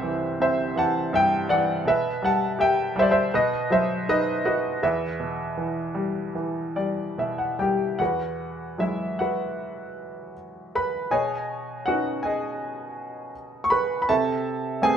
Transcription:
grand piano
Already playing: C2 G2 C3 G4 C5 D5 E5 F#5
0.03 E3
0.40 C3 C5 E5
0.76 E3 F#5 A5
1.13 G2 E5 G5
1.49 E3 D5 F#5
1.85 B2 B4 E5
2.22 G3 F#5 A5
2.59 G4 E5 G5
2.96 G3 C5 E5
3.02 D5
3.11 C5 E5
3.34 B2 B4 D#5
3.70 F#3 C5 E5
4.08 D#4 B4 D#5
4.45 F#4 B4 D#5
4.83 E2 B4 E5
5.20 B2
5.57 E3
5.95 G3
6.35 E3
6.76 G3 D5
7.18 B2 E5
7.38 F#5
7.59 G3 G4 G5
7.99 E2 F#4 B4 F#5
8.78 F#3 G#3 E4 E5
9.19 F#4 B4 F#5
10.75 B4 B5
11.11 B2 G#4 C#5 D#5 G#5
11.86 B3 C#4 D#4 F#4 F#5
12.23 G#4 D#5 G#5
13.64 C#6
13.70 B4 B5
14.02 B5
14.09 C3 A4 E5 A5
14.82 A3 B3 C4 G#4 G#5

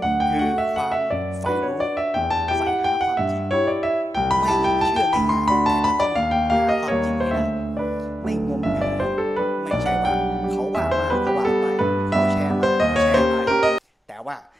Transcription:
grand piano
0.02 D2 F#5
0.20 G5
0.39 A3 F#4 F#5
0.58 E5
0.76 F#5
0.92 E5
1.10 F#2 D5
1.46 D4 F#4 B4
1.62 C#5
1.80 D5
1.97 E5
2.14 E2 G5
2.30 A5
2.48 E4 G4 G5
2.66 F#5
2.84 G5
3.01 F#5
3.17 G2 E5
3.51 E4 G4 C#5
3.67 D5
3.83 E5
4.14 C2 G5
4.31 B5
4.48 E4 G4 A5
4.64 G5
4.81 A5
4.96 G5
5.13 D2 B5
5.29 C6
5.48 D4 F#4 B5
5.66 A5
5.84 B5
6.00 D5
6.16 D#2 F5
6.31 G5
6.50 A#3 G4 F5
6.69 D#5
6.88 D#2 G3 A#3 A#4 C#5
7.20 C5
7.31 D2 E5
7.77 D4 B4 D5
8.24 D2 F#3 D4 A4
8.63 G1 E5
8.81 D5
9.00 G3 D4 G4 C5
9.18 A4
9.36 G3 D4 G4 B4
9.71 B1 D5
9.86 F#5
10.05 G3 D4 G4 G5
10.43 G3 D4 G4
10.75 E2 E5
10.91 C5
11.10 G3 B3 G4 B4
11.27 G4
11.45 G3 B3 G4 A4
11.79 G2 B4
12.12 G3 B3 G4 E5
12.49 G3 B3 G4
12.63 C5
12.80 D#2 D#5
12.96 C#5
13.14 A#3 C#4 G4 C5
13.47 A#3 C#4 G4 A#4
13.63 D#5

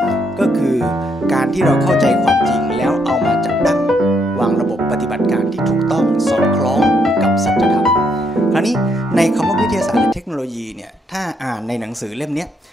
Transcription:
upright piano
0.02 G1
0.08 E5
0.41 E3 A3 A#3 C4 D4
0.81 E2
1.21 E3 G3 D4
1.61 A1 C#3
1.65 C#5
1.89 D#5
2.01 F3 G3 A3 C#4 F5
2.28 G5
2.40 D2
2.45 F5
2.70 A4
2.81 F3 C4 D4 C5
3.08 E5
3.21 A1 F5
3.49 E5
3.59 F3 C4 D4
3.65 D5
3.89 B4
4.00 G2
4.40 F3 G3 A3 B3 E4
4.79 D2
5.19 F3 G3 A3 B3 E4
5.58 C2 E3
5.97 E3 A3 A#3 C4 D4
6.27 C#5
6.37 G1 G2
6.42 D5
6.76 E3 A3 A#3 C4 D4
6.82 G5
7.05 E5
7.17 G2
7.22 F5
7.46 F#5
7.56 F3 G3 A3 B3 E4
7.63 G5
7.85 B5
7.95 D2
8.35 F3 G3 A3 B3 E4
8.74 C2
9.14 A3 A#3 C4 D4 E4
9.42 A5
9.53 G1
9.58 A#5
9.81 D5
9.93 A3 A#3 C4 D4 E4 G5

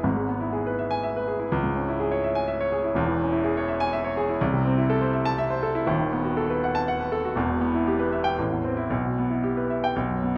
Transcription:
grand piano
0.03 G#1 G#2
0.17 G#3
0.29 B3
0.41 E4
0.53 G#4
0.67 B4
0.79 E5
0.91 G#5
1.03 E5
1.17 B4
1.28 G#4
1.39 E4
1.52 C#2
1.64 G#2
1.76 C#4
1.89 E4
2.00 G#4
2.11 C#5
2.24 E5
2.35 G#5
2.48 E5
2.60 C#5
2.72 G#4
2.84 E4
2.95 E1 E2
3.08 E3
3.21 C#4
3.32 E4
3.44 G#4
3.57 C#5
3.68 E5
3.80 G#5
3.93 E5
4.04 C#5
4.17 G#4
4.29 E4
4.41 C2
4.53 C3
4.65 C4
4.77 E4
4.90 A4
5.01 C5
5.13 E5
5.25 A5
5.38 E5
5.50 C5
5.63 A4
5.75 E4
5.86 D#1 D#2
5.99 D#3
6.12 B3
6.25 F#4
6.37 A4
6.50 B4
6.64 F#5
6.75 A5
6.88 F#5
7.00 B4
7.12 A4
7.25 F#4
7.36 E1 E2
7.50 B2
7.61 B3
7.75 E4
7.87 G4
7.99 B4
8.12 E5
8.24 G5
8.39 A1
8.52 E2
8.64 C4
8.77 E4
8.90 B1
9.04 B2
9.18 B3
9.30 E4
9.43 G4
9.57 B4
9.70 E5
9.84 G5
9.96 B1
10.10 F#2
10.23 B3

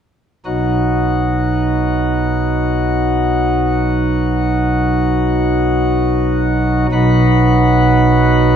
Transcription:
pipe organ
0.45 B1 B2 F#3 D#4 F#4
6.92 B1 B2 F#3 D#4 F#4 B4

